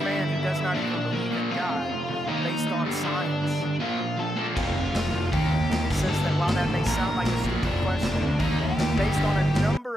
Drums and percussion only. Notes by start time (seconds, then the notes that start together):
4.57 kick, crash
4.95 snare, open hi-hat
5.33 kick, open hi-hat
5.72 snare, open hi-hat
5.91 kick, crash
6.48 snare, open hi-hat
6.87 kick, open hi-hat
7.25 snare, open hi-hat
7.44 kick
7.63 kick, open hi-hat
8.02 snare, open hi-hat
8.40 kick, open hi-hat
8.79 snare, open hi-hat
8.98 kick
9.17 open hi-hat
9.55 snare, open hi-hat